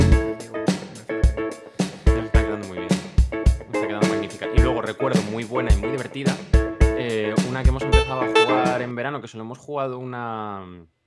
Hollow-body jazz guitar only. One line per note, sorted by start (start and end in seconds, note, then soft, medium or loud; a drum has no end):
0.00 0.11 E4 medium
0.00 0.11 A4 medium
0.00 0.11 C#5 medium
0.12 0.31 E4 medium
0.12 0.31 A4 medium
0.12 0.31 C#5 medium
0.40 muted hollow-body jazz guitar stroke soft
0.54 0.66 E4 soft
0.54 0.67 A4 soft
0.54 0.68 D#5 medium
0.68 muted hollow-body jazz guitar stroke soft
0.82 muted hollow-body jazz guitar stroke soft
1.09 1.22 E4 medium
1.09 1.23 A4 medium
1.09 1.23 C#5 medium
1.24 muted hollow-body jazz guitar stroke soft
1.37 1.50 E4 medium
1.37 1.50 A4 medium
1.37 1.51 C#5 medium
1.51 muted hollow-body jazz guitar stroke soft
1.66 muted hollow-body jazz guitar stroke soft
1.79 muted hollow-body jazz guitar stroke soft
1.93 muted hollow-body jazz guitar stroke soft
2.06 2.25 E4 medium
2.06 2.20 A4 medium
2.06 2.19 C#5 medium
2.21 muted hollow-body jazz guitar stroke soft
2.34 2.53 E4 medium
2.34 2.53 A4 medium
2.34 2.54 C#5 medium
2.63 muted hollow-body jazz guitar stroke soft
2.77 2.89 E4 soft
2.77 2.89 A4 soft
2.77 2.89 C#5 medium
2.90 muted hollow-body jazz guitar stroke soft
3.04 muted hollow-body jazz guitar stroke soft
3.32 3.44 E4 medium
3.32 3.44 A4 medium
3.32 3.45 C#5 medium
3.45 muted hollow-body jazz guitar stroke soft
3.61 muted hollow-body jazz guitar stroke soft
3.73 3.95 E4 medium
3.73 3.88 A4 medium
3.73 3.87 C#5 medium
3.88 muted hollow-body jazz guitar stroke soft
4.01 4.20 E4 medium
4.01 4.21 A4 medium
4.01 4.21 C#5 loud
4.29 muted hollow-body jazz guitar stroke soft
4.44 4.55 E4 soft
4.44 4.56 A4 medium
4.44 4.56 C#5 medium
4.57 4.76 E4 medium
4.57 4.76 A4 medium
4.57 4.77 C#5 medium
4.85 muted hollow-body jazz guitar stroke soft
5.00 5.11 E4 soft
5.00 5.12 A4 medium
5.00 5.13 D#5 medium
5.12 muted hollow-body jazz guitar stroke soft
5.27 muted hollow-body jazz guitar stroke soft
5.55 5.67 E4 medium
5.55 5.68 A4 medium
5.55 5.68 C#5 medium
5.69 muted hollow-body jazz guitar stroke soft
5.83 5.96 E4 medium
5.83 5.96 A4 medium
5.83 5.96 C#5 medium
5.97 muted hollow-body jazz guitar stroke soft
6.11 muted hollow-body jazz guitar stroke soft
6.25 muted hollow-body jazz guitar stroke soft
6.39 muted hollow-body jazz guitar stroke soft
6.53 6.72 E4 medium
6.53 6.68 A4 medium
6.53 6.67 C#5 medium
6.68 muted hollow-body jazz guitar stroke soft
6.80 7.00 E4 medium
6.80 7.00 A4 medium
6.80 7.00 C#5 medium
7.09 muted hollow-body jazz guitar stroke soft
7.24 7.36 E4 soft
7.24 7.37 A4 medium
7.24 7.37 C#5 medium
7.38 muted hollow-body jazz guitar stroke soft
7.53 muted hollow-body jazz guitar stroke soft
7.81 7.92 E4 medium
7.81 7.93 A4 medium
7.81 7.93 C#5 medium
7.94 muted hollow-body jazz guitar stroke soft
8.08 muted hollow-body jazz guitar stroke soft
8.21 8.40 E4 medium
8.21 8.35 A4 medium
8.21 8.35 C#5 medium
8.36 muted hollow-body jazz guitar stroke soft
8.49 8.69 E4 medium
8.49 8.70 A4 medium
8.49 8.70 C#5 medium
8.77 muted hollow-body jazz guitar stroke soft